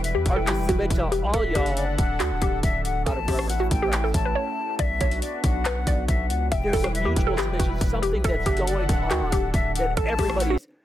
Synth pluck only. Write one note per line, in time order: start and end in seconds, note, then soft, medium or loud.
0.00 0.13 A4 medium
0.15 0.35 G4 medium
0.36 0.47 A4 medium
0.47 0.68 G4 medium
0.69 1.09 F#4 medium
1.12 1.32 G4 medium
1.34 1.54 A4 loud
1.55 2.16 G4 medium
2.20 2.40 F#4 medium
2.42 3.03 G4 medium
3.06 3.27 A4 medium
3.28 3.59 G4 medium
3.60 3.81 F#4 medium
3.82 4.03 G4 medium
4.04 4.24 A4 medium
4.25 4.36 B4 medium
4.35 4.56 C#5 medium
4.80 5.00 D5 loud
5.01 5.62 C#5 medium
5.66 5.86 B4 loud
5.87 6.48 D5 medium
6.52 6.72 E5 medium
6.73 7.04 A4 medium
7.05 7.26 G4 medium
7.27 7.37 A4 medium
7.38 7.59 G4 medium
7.59 8.00 F#4 medium
8.02 8.23 G4 medium
8.25 8.45 A4 loud
8.46 9.07 G4 medium
9.11 9.31 F#4 medium
9.33 9.93 G4 medium
9.97 10.18 A4 medium
10.19 10.49 G4 medium
10.50 10.58 F#4 medium